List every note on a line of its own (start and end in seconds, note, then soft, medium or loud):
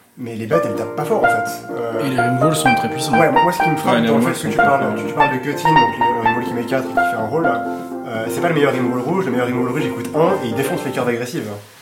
0.51 0.74 A#1 medium
0.51 1.26 D5 medium
0.63 0.70 D4 medium
0.63 0.71 F4 medium
0.63 0.71 A#4 medium
0.75 1.20 A#1 medium
0.75 0.90 D4 medium
0.75 0.90 F4 medium
0.75 0.90 A#4 medium
0.97 1.06 D4 medium
0.97 1.06 F4 medium
0.97 1.06 A#4 medium
1.11 1.18 D4 medium
1.11 1.18 F4 medium
1.11 1.19 A#4 medium
1.21 1.45 A#2 medium
1.21 1.51 D4 medium
1.21 1.51 F4 medium
1.21 1.51 A#4 medium
1.21 2.17 F5 medium
1.47 1.69 A#1 medium
1.69 2.05 A#1 medium
1.69 1.85 D4 medium
1.69 1.85 F4 medium
1.69 1.86 A#4 medium
1.92 2.08 D4 medium
1.92 2.09 F4 medium
1.92 2.09 A#4 medium
2.07 2.30 A#1 medium
2.18 2.40 D4 medium
2.18 2.40 F4 medium
2.18 2.40 A4 medium
2.18 2.43 F5 medium
2.41 2.65 D#2 medium
2.41 2.66 D#5 medium
2.55 2.62 D#4 medium
2.55 2.62 G4 medium
2.55 2.62 A#4 medium
2.66 3.11 D#2 medium
2.66 2.81 D#4 medium
2.66 2.81 G4 medium
2.66 2.81 C5 medium
2.66 3.12 G5 medium
2.89 2.97 D#4 medium
2.89 2.97 G4 medium
2.89 2.97 A#4 medium
3.00 3.08 D#4 medium
3.00 3.09 G4 medium
3.00 3.09 A4 medium
3.12 3.36 D#3 medium
3.12 3.42 D#4 medium
3.12 3.42 G4 medium
3.12 3.42 A#4 medium
3.12 3.38 G5 medium
3.36 3.60 D#2 medium
3.36 3.61 A#5 medium
3.60 3.96 D#2 medium
3.60 3.76 D#4 medium
3.60 3.76 G4 medium
3.60 3.77 A#4 medium
3.60 4.05 G5 medium
3.85 4.00 D#4 medium
3.85 4.00 G4 medium
3.85 4.00 C5 medium
3.98 4.21 F2 medium
4.10 4.31 D#4 medium
4.10 4.31 G4 medium
4.10 4.32 A#4 medium
4.33 4.56 A#1 medium
4.46 4.52 D4 medium
4.46 4.53 F4 medium
4.46 4.53 A#4 medium
4.56 5.02 A#1 medium
4.56 4.71 D4 medium
4.56 4.72 F4 medium
4.56 4.72 A#4 medium
4.56 5.20 F5 medium
4.80 4.88 D4 medium
4.80 4.88 F4 medium
4.80 4.88 A4 medium
4.93 5.00 D4 medium
4.93 5.00 F4 medium
4.93 5.00 A#4 medium
5.03 5.27 A#2 medium
5.03 5.33 D4 medium
5.03 5.33 F4 medium
5.03 5.33 A#4 medium
5.20 5.68 A5 medium
5.28 5.51 A#1 medium
5.51 5.87 A#1 medium
5.51 5.67 D4 medium
5.51 5.67 F4 medium
5.51 5.67 C5 medium
5.65 5.75 A#5 medium
5.75 5.90 D4 medium
5.75 5.90 F4 medium
5.75 5.91 G4 medium
5.75 6.00 A#5 loud
5.89 6.11 F#1 medium
6.00 6.21 D4 medium
6.00 6.21 F4 medium
6.00 6.22 G4 medium
6.00 6.25 A#5 medium
6.23 6.46 F1 medium
6.23 6.98 A5 medium
6.35 6.42 C4 medium
6.35 6.43 F4 medium
6.35 6.43 A4 medium
6.46 6.92 F1 medium
6.46 6.61 C4 medium
6.46 6.62 F4 medium
6.46 6.62 A4 medium
6.71 6.78 C4 medium
6.71 6.79 F4 medium
6.71 6.79 G4 medium
6.83 6.90 C4 medium
6.83 6.90 F4 medium
6.83 6.91 A4 medium
6.95 7.17 F2 medium
6.95 7.24 C4 medium
6.95 7.24 F4 medium
6.95 7.25 A4 medium
6.95 7.43 F5 medium
7.19 7.41 F1 medium
7.43 7.77 F1 medium
7.43 7.57 C4 medium
7.43 7.58 F4 medium
7.43 7.58 A4 medium
7.43 7.88 F5 medium
7.66 7.81 C4 medium
7.66 7.81 F4 medium
7.66 7.81 A4 medium
7.79 8.01 A1 medium
7.91 8.12 C4 medium
7.91 8.12 F4 medium
7.91 8.13 G4 medium
8.15 8.37 A#1 medium
8.26 8.33 C4 medium
8.26 8.33 F4 medium
8.26 8.33 A#4 medium
8.38 8.83 A#1 medium
8.38 8.53 C4 medium
8.38 8.53 F4 medium
8.38 8.53 A4 medium
8.61 8.69 C4 medium
8.61 8.69 F4 medium
8.61 8.69 A#4 medium
8.73 8.80 C4 medium
8.73 8.80 F4 medium
8.73 8.81 C5 medium
8.84 9.08 A#2 medium
8.84 9.13 C4 medium
8.84 9.13 F4 medium
8.84 9.14 A4 medium
9.08 9.31 A#1 medium
9.32 9.67 A#1 medium
9.32 9.47 C4 medium
9.32 9.47 F4 medium
9.32 9.47 A4 medium
9.55 9.71 C4 medium
9.55 9.71 F4 medium
9.55 9.71 A#4 medium
9.69 9.92 A1 medium
9.79 10.01 C4 medium
9.79 10.02 F4 medium
9.79 10.02 A#4 medium
10.05 10.27 G1 medium
10.15 10.22 D4 medium
10.15 10.23 G4 medium
10.15 10.23 A#4 medium
10.26 10.73 G1 medium
10.26 10.42 D4 medium
10.26 10.42 G4 medium
10.26 10.42 C5 medium
10.51 10.59 D4 medium
10.51 10.59 G4 medium
10.51 10.60 A#4 medium
10.64 10.71 D4 medium
10.64 10.71 G4 medium
10.64 10.71 C5 medium
10.75 10.98 G2 medium
10.75 11.04 D4 medium
10.75 11.04 G4 medium
10.75 11.05 A4 medium
11.00 11.11 G1 loud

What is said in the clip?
mais les bêtes, elles tapent pas fort en fait. Euh, Et les removals sont très puissants. Ouais, moi, moi, ce qui me frappe Ouais, dans le fait que tu parles, tu, tu parles de Cutin, donc le removal qui met 4 et qui fait un rôle, euh, c'est pas le meilleur removal rouge, le meilleur removal rouge il coûte 1 et il défonce les curves agressives.